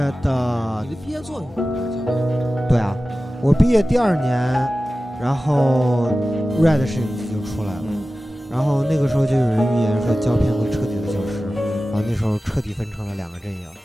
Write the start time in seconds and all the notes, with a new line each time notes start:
Already playing: F#1 F#2 A#3 F#4 A#4 E5 F#5 G#5 A#5
1.56 A#3 F#4 E5
2.06 B1 B2 B3 A#4 D#5
2.57 F#5
3.05 F#5
3.54 E5
4.04 F#5
4.09 D#5
4.15 E5
4.20 F#5
4.54 G#5
5.54 B3 A#4 D#5 F#5
6.05 A#3 D#5
6.09 G#1 G#2 G#4 A#4 D#5
8.58 D#5
8.83 C#5
9.10 D#5
9.33 F#5
9.58 A#3 G#4 D#5 G#5
10.07 G#1 G#2 C#4 G#4 D#5
11.08 B4
11.56 C#5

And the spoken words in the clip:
的，你的毕业作品不是胶片吗？对啊。我毕业第二年，然后 Red 摄影机就出来了，嗯，然后那个时候就有人预言说胶片会彻底的消失，嗯，然后那时候彻底分成了两个阵营，